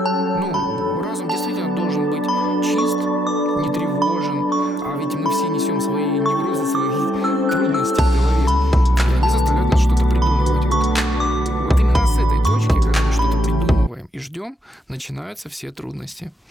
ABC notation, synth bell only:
X:1
M:4/4
L:1/8
Q:1/4=121
K:Bm
V:1 name="Synth bell"
a2 b3 a z2 | z b2 c'2 d'3 | b2 c'3 b z2 | z c'2 d'2 e' f' e' |
a2 b3 a z2 | z b2 c'2 d'3 | b2 c'3 b z2 |]